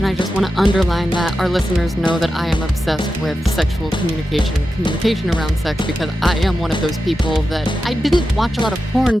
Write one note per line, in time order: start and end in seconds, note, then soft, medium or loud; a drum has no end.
0.00 0.15 D#2 loud
0.19 0.33 G2 medium
0.19 snare loud
0.19 ride bell medium
0.36 0.75 A1 medium
0.36 ride bell medium
0.65 kick medium
0.65 snare loud
0.65 ride bell medium
0.82 1.22 G#1 medium
0.82 kick loud
0.82 ride bell medium
1.12 snare loud
1.12 ride bell medium
1.28 1.54 C2 medium
1.28 ride bell medium
1.59 1.73 A#1 medium
1.59 kick loud
1.59 snare loud
1.59 ride bell medium
1.75 2.01 C2 loud
1.75 kick loud
1.75 ride bell medium
2.05 2.20 D#2 medium
2.05 snare medium
2.05 ride bell medium
2.22 2.62 D#2 loud
2.22 ride bell medium
2.52 kick loud
2.52 snare loud
2.52 ride bell medium
2.69 3.09 C#2 loud
2.69 kick loud
2.69 ride bell medium
2.98 snare loud
2.98 ride bell medium
3.15 3.41 D#2 loud
3.15 ride bell medium
3.46 kick loud
3.46 snare loud
3.46 ride bell medium
3.62 3.88 F1 loud
3.62 kick loud
3.62 ride bell medium
3.91 4.06 G#1 loud
3.91 snare loud
3.91 ride bell medium
4.09 4.48 G1 medium
4.09 ride bell medium
4.38 kick loud
4.38 snare loud
4.38 ride bell medium
4.56 4.95 F#1 loud
4.56 kick loud
4.56 ride bell medium
4.85 snare loud
4.85 ride bell medium
5.01 5.42 A1 loud
5.01 ride bell medium
5.32 kick loud
5.32 snare loud
5.32 ride bell medium
5.48 5.75 G#1 loud
5.48 kick loud
5.48 ride bell medium
5.79 5.93 F#1 loud
5.79 snare loud
5.79 ride bell medium
5.96 6.35 A1 medium
5.96 ride bell medium
6.25 kick medium
6.25 snare loud
6.25 ride bell medium
6.42 6.82 G#1 loud
6.42 kick loud
6.42 ride bell medium
6.72 snare loud
6.72 ride bell medium
6.89 7.15 A#1 medium
6.89 ride bell medium
7.19 7.34 C2 medium
7.19 kick loud
7.19 snare loud
7.19 ride bell medium
7.35 7.76 G#1 loud
7.35 kick loud
7.35 ride bell medium
7.65 snare loud
7.65 ride bell medium
7.83 8.23 D2 medium
7.83 ride bell medium
8.12 kick loud
8.12 snare loud
8.12 ride bell medium
8.30 8.70 C#2 loud
8.30 kick loud
8.30 ride bell medium
8.59 snare loud
8.59 ride bell medium
8.75 9.13 G#1 medium
8.75 ride bell medium
9.06 kick loud
9.06 snare loud
9.06 ride bell medium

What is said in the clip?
And I just want to underline that our listeners know that I am obsessed with sexual communication and communication around sex because I am one of those people that I didn't watch a lot of porn.